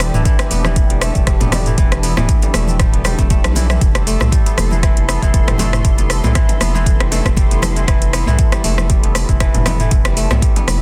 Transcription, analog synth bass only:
Already playing: E1
0.14 D1
0.51 E1
0.90 E1
1.16 E1
1.41 E1
1.78 E1
2.17 D1
2.54 E1
2.94 E1
3.19 E1
3.44 B1
3.81 F1
4.21 C2
4.58 F1
4.97 F1
5.22 F1
5.48 F1
5.84 F1
6.24 C2
6.61 F1
7.00 F1
7.25 F1
7.51 F1
7.88 F1
8.27 C2
8.64 F1
9.03 F1
9.29 F1
9.54 F1
9.91 F1
10.30 C2
10.67 F1

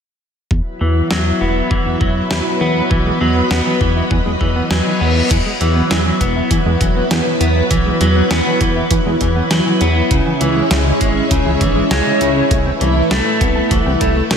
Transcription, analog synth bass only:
0.51 E2
0.81 E2
1.11 E2
1.41 E1
1.71 E2
1.86 E2
2.01 E1
2.31 E2
2.61 E2
2.91 B1
3.21 E2
3.51 E2
3.81 E2
4.11 E2
4.26 E2
4.41 E2
4.71 E2
5.01 E2
5.31 E2
5.61 E2
5.91 E2
6.21 E1
6.51 E2
6.66 E2
6.81 E1
7.11 E2
7.41 E2
7.71 B1
8.01 E2
8.31 E2
8.61 E2
8.91 E2
9.06 E2
9.21 E2
9.51 E2
9.81 E2
10.11 C#2
10.41 C#2
10.71 C#2
11.01 G#1
11.31 C#2
11.46 C#2
11.61 G#1
11.91 C#2
12.21 C#2
12.51 C2
12.81 C2
13.11 C2
13.41 C2
13.71 C2
13.86 C2
14.01 C2
14.31 C2

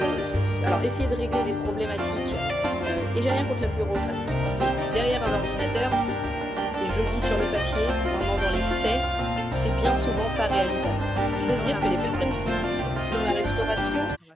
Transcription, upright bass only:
Already playing: D2
0.34 G2
1.00 D2
1.65 F2
2.31 D#2
2.63 F2
2.96 G2
3.62 D#2
3.95 D2
4.28 C2
4.93 A#1
5.26 A1
5.59 G1
6.24 D2
6.89 F1
7.55 C2
8.21 F1
8.85 C2
9.52 C2
10.17 G1
10.83 G1
11.16 A#1
11.48 A1
11.81 G1
12.14 F1
12.79 C2
13.45 G1
14.10 D2

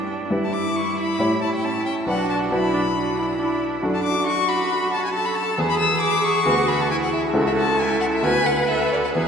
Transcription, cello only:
Already playing: D4
0.30 E4
2.07 F#4
2.53 E4
2.95 D4
3.40 E4
3.83 D4
4.26 F#4
5.15 A4
5.59 G#4
6.46 F#4
6.91 E4
7.37 F#4
7.82 E4
8.27 B4
8.71 A4
9.15 G#4

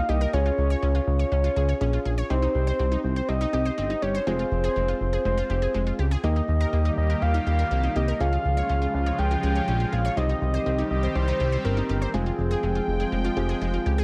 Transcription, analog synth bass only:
0.09 C2
0.33 C#2
0.58 C#2
0.83 C#2
1.07 C#2
1.32 C#2
1.56 C#2
1.81 A#1
2.06 A#1
2.30 C2
2.55 C2
2.79 C2
3.04 C2
3.28 C2
3.53 C2
3.78 G1
4.02 G1
4.27 F1
4.51 F1
4.76 F1
5.01 F1
5.25 F1
5.50 F1
5.74 F1
5.99 C#2
6.24 D#2
6.48 D#2
6.73 D#2
6.97 D#2
7.22 D#2
7.46 D#2
7.71 C2
7.96 C2
8.20 C#2
8.45 C#2
8.70 C#2
8.94 C#2
9.19 C#2
9.43 C#2
9.68 A#1
9.92 A#1
10.17 C2
10.42 C2
10.66 C2
10.91 C2
11.15 C2
11.40 C2
11.65 G1
11.89 G1
12.14 F1
12.38 F1
12.63 F1
12.88 F1
13.12 F1
13.37 F1
13.61 F1
13.86 C#2

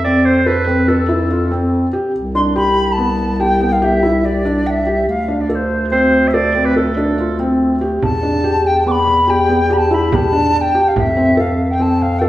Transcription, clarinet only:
0.04 D5
0.25 C5
0.47 B4
0.88 A4
5.92 C5
6.28 E5
6.34 D5
6.65 B4
6.77 A4

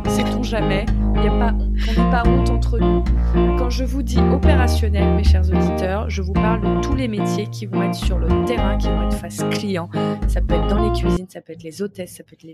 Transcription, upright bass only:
0.05 G#1
0.87 G#1
1.97 A#1
2.25 A#1
3.06 A#1
4.16 D#2
4.43 D#2
5.26 D#2
6.36 A#1
6.92 A#2
8.02 A#1
8.30 F2
8.58 G#1
9.12 G#2
10.22 G#1
10.50 G#1
10.77 A#1

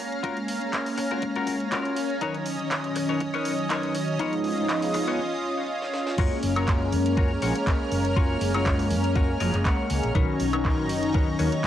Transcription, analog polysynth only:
Already playing: G#3 A#3 C#4
0.24 G#3 A#3 C#4
0.61 G#3 A#3 C#4
2.21 D#3 F#3 C#4
2.59 D#3 F#3 C#4
4.20 F3 G#3 B3 D#4
4.57 F3 G#3 B3 D#4
6.18 G#3 A#3 C#4
6.56 G#3 A#3 C#4
7.41 F3 G#3 A#3 C#4
7.55 G#3 A#3 C#4
8.16 G#3 A#3 C#4
8.54 G#3 A#3 C#4
9.40 F3 G#3 A#3 C#4
9.53 G#3 A#3 C#4
10.14 D#3 F#3 C#4
10.52 D#3 F#3 C#4
11.38 D#3 F#3 A#3 C#4
11.51 D#3 F#3 C#4

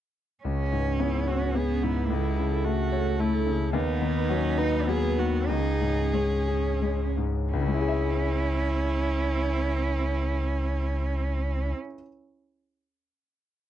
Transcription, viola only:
1.01 E4
1.27 F#4
1.56 G#4
1.83 E4
2.65 F#4
3.20 E4
3.74 D#4
4.89 G#4
5.19 F#4
5.51 G#4
7.54 E4

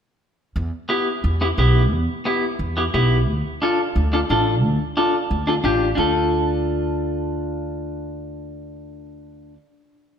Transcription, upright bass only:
0.56 E2
1.24 E2
1.58 B1
1.93 E2
2.59 E2
2.94 B1
3.28 D2
3.96 D2
4.30 A1
4.63 D2
5.31 D2
5.64 A1
5.98 D2

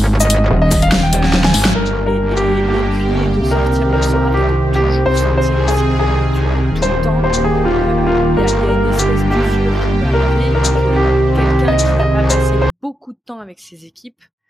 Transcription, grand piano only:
0.20 D#5
0.62 D#5
0.82 F5
1.03 G5
1.44 G#5
1.75 A#4
2.06 A#4
2.37 G4
2.68 G4
3.51 A#4
3.93 A#4
4.13 A#4
4.34 G4
4.75 G4
5.06 C5
5.37 C5
5.68 G#4
5.99 G#4
6.82 C5
7.24 C5
7.44 G#4
7.65 F4
8.06 F4
8.37 A#4
8.69 A#4
8.99 G4
9.31 G4
10.13 A#4
10.55 A#4
10.75 A#4
10.96 G4
11.38 G4
11.68 D#5
12.00 D#5
12.30 C5
12.62 C5

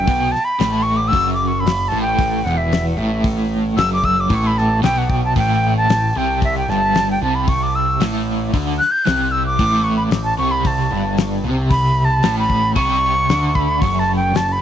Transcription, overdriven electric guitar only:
0.07 B2
0.59 A2
1.12 F#2
1.66 F#2
1.92 A2
2.45 E2
2.97 A2
3.77 F#2
4.29 A2
4.83 B2
5.36 A2
5.90 A2
6.16 C3
6.69 G2
7.22 C3
8.01 A2
8.54 D3
9.07 C3
9.59 A2
10.12 A2
10.39 C3
10.91 G2
11.44 C3
12.23 A2
12.75 C3
13.30 D3
13.82 F#2
14.34 F#2

